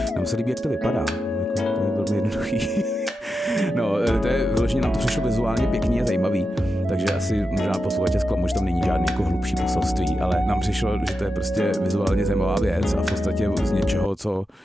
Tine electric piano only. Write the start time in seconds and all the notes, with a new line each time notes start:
Already playing: A3 B3 C#4 E4 G#4
0.81 A3 B3 C#4 E4 G#4
1.56 A3 B3 C#4 E4 A#4
1.66 B4
3.56 F3 B3 C#4 D4 G#4
4.06 F#3 A3 C#4 E4 G#4
4.81 F#3 A3 C#4 E4 F#4
5.56 F#3 G#3 C#4 E4 G#4
5.64 A3
7.56 F#3 B3 C#4 D#4 A4
8.81 F#3 B3 C#4 D#4 F#4
9.56 F#3 B3 C#4 D#4 A4
11.56 F#3 G#3 B3 D#4 G#4
12.81 F#3 G#3 B3 D#4 G#4
13.56 F#3 G#3 B3 D#4 G#4